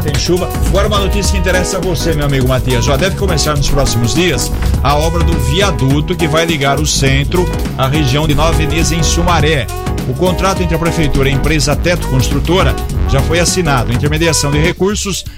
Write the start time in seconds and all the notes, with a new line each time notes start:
Already playing: F#1 G#3 F#4 B4
0.08 kick, closed hi-hat, cabasa
0.26 cabasa
0.36 F#4, open hi-hat, cabasa
0.54 G#1 B3 D#4 F#4 G#4, kick, closed hi-hat, cabasa
0.66 C#2, snare, closed hi-hat, cabasa
0.83 cabasa
0.95 F#3 B3 D#4 F#4 G#4, kick, cabasa
1.13 snare, closed hi-hat, cabasa
1.24 kick, closed hi-hat, cabasa
1.53 B3 D#4 F#4 G#4, open hi-hat, cabasa
1.71 closed hi-hat, cabasa
1.83 F#1, snare, closed hi-hat, cabasa
2.00 B3 D#4 F#4 B4, closed hi-hat
2.12 kick, cabasa
2.29 closed hi-hat, cabasa
2.41 G#1, kick, closed hi-hat, cabasa
2.58 cabasa
2.70 B4, open hi-hat, cabasa
2.87 B3 D#4 F#4 G#4, kick, closed hi-hat, cabasa
2.93 closed hi-hat
2.99 C#2, snare, closed hi-hat, cabasa
3.08 closed hi-hat
3.17 cabasa
3.28 B3 D#4 F#4 G#4, kick, cabasa
3.46 snare, closed hi-hat, cabasa
3.57 F#1, closed hi-hat, cabasa
3.75 G#4
3.86 G#1 B3 D#4 F#4 G#4, snare, open hi-hat, cabasa
4.04 F#4, kick, closed hi-hat, cabasa
4.16 F#4, snare, closed hi-hat, cabasa
4.33 F#1 B3 D#4 F#4 B4, closed hi-hat
4.46 cabasa
4.62 F#1, cabasa
4.74 kick, closed hi-hat, cabasa
4.91 B4, cabasa
5.03 open hi-hat, cabasa
5.20 G#1 B3 D#4 F#4 G#4, kick, closed hi-hat, cabasa
5.32 C#2, snare, closed hi-hat, cabasa
5.50 cabasa
5.61 B3 D#4 F#4 G#4 B4, kick, cabasa
5.79 B4, snare, closed hi-hat, cabasa
5.90 D#2, kick, closed hi-hat, cabasa
6.19 B3 D#4 F#4 G#4, open hi-hat, cabasa
6.37 closed hi-hat, cabasa
6.48 snare, closed hi-hat, cabasa
6.66 B3 D#4 F#4 B4, closed hi-hat
6.77 kick, cabasa
6.95 G#1, closed hi-hat, cabasa
7.06 G#1 G#4, kick, closed hi-hat, cabasa
7.24 cabasa
7.36 B4, open hi-hat, cabasa
7.53 B3 D#4 F#4 G#4, kick, closed hi-hat, cabasa
7.65 C#2, snare, closed hi-hat, cabasa
7.83 cabasa
7.94 B3 D#4 F#4 G#4, kick, cabasa
8.12 snare, closed hi-hat, cabasa
8.23 F#1, closed hi-hat, cabasa
8.41 G#4
8.52 G#1 B3 D#4 F#4 G#4, snare, open hi-hat, cabasa
8.70 F#4, kick, closed hi-hat, cabasa
8.81 snare, closed hi-hat, cabasa
8.99 F#1 B3 D#4 F#4 B4, closed hi-hat
9.11 cabasa
9.28 F#1, closed hi-hat, cabasa
9.40 kick, closed hi-hat, cabasa
9.57 cabasa
9.68 F#4, open hi-hat, cabasa
9.86 G#1 B3 D#4 F#4 G#4, kick, closed hi-hat, cabasa
9.98 C#2, snare, closed hi-hat, cabasa
10.16 cabasa
10.27 B3 D#4 F#4 G#4, kick, cabasa
10.45 snare, closed hi-hat, cabasa
10.56 kick, closed hi-hat, cabasa
10.85 B3 D#4 F#4 G#4, open hi-hat, cabasa
11.03 closed hi-hat, cabasa
11.15 F#1, snare, closed hi-hat, cabasa
11.32 B3 D#4 F#4 B4, closed hi-hat
11.43 kick, cabasa
11.61 closed hi-hat, cabasa
11.73 G#1, kick, closed hi-hat, cabasa
11.91 cabasa
12.01 B4, open hi-hat, cabasa
12.19 B3 D#4 F#4 G#4, kick, closed hi-hat, cabasa
12.31 C#2, snare, closed hi-hat, cabasa
12.50 cabasa
12.60 B3 D#4 F#4 G#4, kick, cabasa
12.78 snare, closed hi-hat, cabasa
12.89 F#1, closed hi-hat, cabasa
13.06 G#4
13.18 G#1 B3 D#4 F#4 G#4, snare, open hi-hat, cabasa
13.36 F#4, kick, closed hi-hat, cabasa
13.47 F#4, snare, closed hi-hat, cabasa
13.65 F#1 B3 D#4 F#4 B4, closed hi-hat
13.77 cabasa
13.94 F#1, closed hi-hat, cabasa
14.06 kick, closed hi-hat, cabasa
14.23 B4, closed hi-hat, cabasa
14.35 open hi-hat, cabasa
14.52 G#1 B3 D#4 F#4 G#4, kick, closed hi-hat, cabasa
14.64 C#2, snare, closed hi-hat, cabasa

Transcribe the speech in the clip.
tem chuva. Agora uma notícia que interessa a você, meu amigo Matias. Ó, deve começar nos próximos dias a obra do viaduto que vai ligar o centro à região de Nova Veneza em Sumaré. O contrato entre a prefeitura e a empresa Teto Construtora já foi assinado. A intermediação de recursos